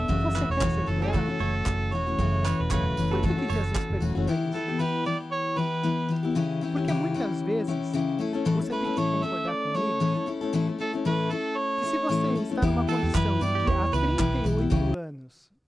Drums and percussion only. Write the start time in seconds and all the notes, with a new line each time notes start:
0.09 kick
0.36 clap
0.61 kick, clap
1.14 kick
1.66 kick, clap
2.19 kick
2.45 clap, tambourine
2.71 kick, clap
2.97 tambourine
3.24 kick
3.50 tambourine
3.75 kick, clap
4.02 tambourine
12.63 kick
12.89 tambourine
13.15 kick, clap
13.41 tambourine
13.67 kick
13.94 tambourine
14.19 kick, clap
14.46 tambourine
14.72 kick